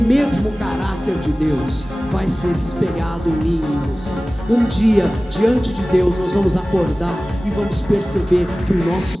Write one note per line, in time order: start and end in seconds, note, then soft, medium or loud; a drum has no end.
0.00 9.15 F3 medium
0.00 2.98 C4 medium
0.00 2.98 G#4 medium
0.00 2.98 F5 medium
0.00 2.98 G#5 medium
0.07 0.17 F1 medium
0.07 closed hi-hat medium
0.17 0.27 F3 medium
0.17 0.32 F3 medium
0.17 0.32 G#3 medium
0.17 0.32 C4 medium
0.17 snare medium
0.17 open hi-hat loud
0.17 tambourine medium
0.28 0.38 F1 medium
0.28 closed hi-hat medium
0.39 0.48 F3 medium
0.39 0.49 F3 medium
0.39 0.48 G#3 medium
0.39 0.48 C4 medium
0.39 kick loud
0.39 closed hi-hat medium
0.39 tambourine medium
0.50 0.54 F3 medium
0.50 closed hi-hat medium
0.60 0.71 F1 medium
0.60 0.76 F3 medium
0.60 0.75 G#3 medium
0.60 0.75 C4 medium
0.60 snare soft
0.60 open hi-hat loud
0.60 tambourine medium
0.71 0.82 F1 medium
0.71 0.78 C4 loud
0.71 snare soft
0.71 closed hi-hat medium
0.82 kick loud
0.82 snare loud
0.82 closed hi-hat medium
0.82 tambourine medium
0.93 1.03 F1 medium
0.93 0.97 F3 loud
0.93 1.02 F3 medium
0.93 1.02 G#3 medium
0.93 1.02 C4 loud
0.93 closed hi-hat medium
1.03 open hi-hat loud
1.03 tambourine medium
1.15 1.25 F1 medium
1.15 1.21 C4 medium
1.15 closed hi-hat medium
1.25 1.35 F3 medium
1.25 1.35 G#3 medium
1.25 1.35 C4 loud
1.25 kick loud
1.25 closed hi-hat medium
1.25 tambourine medium
1.36 closed hi-hat medium
1.46 1.57 F1 loud
1.46 1.53 F3 medium
1.46 open hi-hat loud
1.46 tambourine medium
1.58 1.68 F1 medium
1.58 1.67 F3 medium
1.58 1.67 G#3 medium
1.58 1.67 C4 medium
1.58 snare soft
1.58 closed hi-hat soft
1.68 1.75 G3 medium
1.68 kick loud
1.68 snare loud
1.68 closed hi-hat medium
1.68 tambourine medium
1.79 1.90 F1 medium
1.79 snare medium
1.79 closed hi-hat medium
1.90 2.00 F3 medium
1.90 2.05 F3 medium
1.90 2.05 G#3 medium
1.90 2.05 C4 loud
1.90 open hi-hat loud
1.90 tambourine medium
2.01 2.11 F1 medium
2.01 closed hi-hat medium
2.11 2.21 F3 medium
2.11 2.21 G#3 medium
2.11 2.21 C4 medium
2.11 kick loud
2.11 closed hi-hat medium
2.11 tambourine medium
2.23 2.26 F3 medium
2.23 closed hi-hat medium
2.33 2.44 F1 medium
2.33 open hi-hat loud
2.33 tambourine medium
2.44 2.54 F1 medium
2.44 2.59 F3 medium
2.44 2.53 F3 loud
2.44 2.59 G#3 medium
2.44 2.59 C4 loud
2.44 closed hi-hat medium
2.54 kick loud
2.54 snare loud
2.54 closed hi-hat medium
2.54 tambourine medium
2.66 2.76 F1 medium
2.66 2.80 F3 medium
2.66 2.69 F3 medium
2.66 2.80 G#3 medium
2.66 2.80 C4 loud
2.66 closed hi-hat medium
2.76 2.83 F4 loud
2.76 open hi-hat loud
2.76 tambourine medium
2.87 2.98 F1 medium
2.87 2.93 F3 loud
2.87 2.96 F3 medium
2.87 2.96 G#3 medium
2.87 2.96 C4 loud
2.87 closed hi-hat medium
2.98 3.07 F#3 medium
2.98 3.07 A3 medium
2.98 3.07 C#4 loud
2.98 9.15 C#4 medium
2.98 kick loud
2.98 closed hi-hat medium
2.98 tambourine medium
3.05 9.15 A4 medium
3.09 closed hi-hat medium
3.09 tambourine soft
3.19 3.30 F#1 loud
3.19 3.26 F#3 medium
3.19 open hi-hat loud
3.19 tambourine medium
3.30 3.41 F#1 medium
3.30 3.39 F#3 medium
3.30 3.39 A3 medium
3.30 3.39 C#4 medium
3.30 6.56 F#5 medium
3.30 snare soft
3.30 closed hi-hat soft
3.30 tambourine medium
3.41 3.47 G#3 medium
3.41 kick loud
3.41 snare loud
3.41 closed hi-hat medium
3.41 tambourine medium
3.52 3.62 F#1 medium
3.52 closed hi-hat medium
3.52 tambourine soft
3.62 3.72 F#3 medium
3.62 3.78 F#3 medium
3.62 3.78 A3 medium
3.62 3.78 C#4 loud
3.62 snare medium
3.62 open hi-hat loud
3.62 tambourine medium
3.74 3.84 F#1 medium
3.74 9.15 A5 medium
3.74 closed hi-hat soft
3.74 tambourine medium
3.84 3.94 F#3 medium
3.84 3.94 A3 medium
3.84 3.94 C#4 medium
3.84 kick loud
3.84 closed hi-hat medium
3.84 tambourine medium
3.95 3.99 F#3 medium
3.95 closed hi-hat soft
3.95 tambourine soft
4.05 4.16 F#1 medium
4.05 4.21 F#3 medium
4.05 4.21 A3 medium
4.05 4.21 C#4 medium
4.05 snare soft
4.05 open hi-hat loud
4.05 tambourine medium
4.17 4.27 F#1 medium
4.17 4.23 C#4 loud
4.17 snare soft
4.17 closed hi-hat medium
4.17 tambourine medium
4.27 kick loud
4.27 snare loud
4.27 closed hi-hat medium
4.27 tambourine medium
4.38 4.49 F#1 medium
4.38 4.42 F#3 loud
4.38 4.47 F#3 medium
4.38 4.47 A3 medium
4.38 4.47 C#4 loud
4.38 closed hi-hat medium
4.38 tambourine soft
4.49 open hi-hat loud
4.49 tambourine medium
4.60 4.70 F#1 medium
4.60 4.66 C#4 loud
4.60 closed hi-hat soft
4.60 tambourine medium
4.70 4.80 F#3 medium
4.70 4.80 A3 medium
4.70 4.80 C#4 medium
4.70 kick loud
4.70 closed hi-hat medium
4.70 tambourine medium
4.82 closed hi-hat soft
4.82 tambourine soft
4.92 5.03 F#1 loud
4.92 4.98 F#3 medium
4.92 open hi-hat loud
4.92 tambourine medium
5.03 5.13 F#1 medium
5.03 5.12 F#3 medium
5.03 5.12 A3 medium
5.03 5.12 C#4 medium
5.03 snare soft
5.03 closed hi-hat soft
5.03 tambourine medium
5.14 5.20 G#3 medium
5.14 kick loud
5.14 snare loud
5.14 closed hi-hat medium
5.14 tambourine medium
5.24 5.35 F#1 medium
5.24 snare medium
5.24 closed hi-hat soft
5.24 tambourine soft
5.34 5.45 F#3 medium
5.34 5.50 F#3 medium
5.34 5.50 A3 medium
5.34 5.50 C#4 loud
5.34 open hi-hat loud
5.34 tambourine medium
5.46 5.56 F#1 medium
5.46 closed hi-hat medium
5.46 tambourine medium
5.57 5.66 F#3 medium
5.57 5.66 A3 medium
5.57 5.66 C#4 loud
5.57 kick loud
5.57 closed hi-hat medium
5.57 tambourine medium
5.68 5.72 F#3 medium
5.68 closed hi-hat soft
5.68 tambourine soft
5.78 5.89 F#1 medium
5.78 5.94 F#3 medium
5.78 5.94 A3 medium
5.78 5.94 C#4 medium
5.78 open hi-hat loud
5.78 tambourine medium
5.89 6.00 F#1 medium
5.89 5.96 C#4 loud
5.89 closed hi-hat medium
5.89 tambourine medium
5.99 kick loud
5.99 snare loud
5.99 closed hi-hat medium
5.99 tambourine medium
6.11 6.21 F#1 medium
6.11 6.15 F#3 loud
6.11 6.20 F#3 medium
6.11 6.20 A3 medium
6.11 6.20 C#4 loud
6.11 closed hi-hat medium
6.11 tambourine soft
6.22 open hi-hat loud
6.22 tambourine medium
6.32 6.43 F#1 medium
6.32 6.39 C#4 loud
6.32 closed hi-hat soft
6.32 tambourine medium
6.42 6.53 F#3 medium
6.42 6.53 A3 medium
6.42 6.53 C#4 medium
6.42 9.15 E5 medium
6.42 kick loud
6.42 closed hi-hat medium
6.42 tambourine medium
6.42 riser medium
6.54 closed hi-hat medium
6.54 tambourine soft
6.65 6.75 F#1 loud
6.65 6.71 F#3 medium
6.65 open hi-hat loud
6.65 tambourine medium
6.76 6.86 F#1 medium
6.76 6.85 F#3 medium
6.76 6.85 A3 medium
6.76 6.85 C#4 medium
6.76 snare medium
6.76 closed hi-hat soft
6.76 tambourine medium
6.86 6.93 G#3 medium
6.86 kick loud
6.86 snare loud
6.86 closed hi-hat medium
6.86 tambourine medium
6.97 7.08 F#1 medium
6.97 closed hi-hat medium
6.97 tambourine soft
7.07 7.23 F#3 medium
7.07 7.18 F#3 medium
7.07 7.23 A3 medium
7.07 7.23 C#4 loud
7.07 snare medium
7.07 open hi-hat loud
7.07 tambourine medium
7.19 7.29 F#1 medium
7.19 closed hi-hat soft
7.19 tambourine medium
7.29 7.39 F#3 medium
7.29 7.39 A3 medium
7.29 7.39 C#4 loud
7.29 kick loud
7.29 closed hi-hat medium
7.29 tambourine medium
7.41 7.44 F#3 medium
7.41 closed hi-hat soft
7.41 tambourine soft
7.51 7.62 F#1 medium
7.51 7.66 F#3 medium
7.51 7.66 A3 medium
7.51 7.66 C#4 medium
7.51 open hi-hat loud
7.62 7.72 F#1 medium
7.62 7.68 C#4 loud
7.62 closed hi-hat medium
7.62 tambourine medium
7.72 kick loud
7.72 snare loud
7.72 closed hi-hat medium
7.72 tambourine medium
7.84 7.94 F#1 medium
7.84 7.87 F#3 loud
7.84 7.93 F#3 medium
7.84 7.93 A3 medium
7.84 7.93 C#4 loud
7.84 closed hi-hat medium
7.84 tambourine soft
7.94 snare loud
7.94 open hi-hat loud
7.94 tambourine medium
8.05 8.15 F#1 medium
8.05 8.11 C#4 loud
8.05 closed hi-hat medium
8.05 tambourine medium
8.16 8.25 F#3 medium
8.16 8.26 F#3 medium
8.16 8.25 A3 medium
8.16 8.25 C#4 loud
8.16 kick loud
8.16 snare soft
8.16 closed hi-hat medium
8.16 tambourine soft
8.16 tambourine medium
8.27 snare loud
8.27 closed hi-hat medium
8.27 tambourine medium
8.27 tambourine soft
8.37 8.48 F#1 loud
8.37 8.44 F#3 medium
8.37 open hi-hat loud
8.48 8.59 F#1 medium
8.48 8.57 F#3 medium
8.48 8.57 A3 medium
8.48 8.57 C#4 medium
8.48 snare soft
8.48 closed hi-hat medium
8.48 tambourine medium
8.59 8.65 G#3 medium
8.59 kick loud
8.59 snare loud
8.59 closed hi-hat loud
8.59 tambourine soft
8.59 tambourine medium
8.70 8.80 F#1 medium
8.70 snare medium
8.70 closed hi-hat medium
8.70 tambourine soft
8.80 8.96 F#3 medium
8.80 8.90 F#3 medium
8.80 8.96 A3 medium
8.80 8.96 C#4 medium
8.80 snare loud
8.80 open hi-hat loud
8.80 tambourine medium
8.92 9.02 F#1 medium
8.92 snare loud
8.92 closed hi-hat medium
8.92 tambourine medium
9.02 9.12 F#3 medium
9.02 9.12 A3 medium
9.02 9.12 C#4 loud
9.02 kick loud
9.02 snare loud
9.02 closed hi-hat medium
9.02 tambourine medium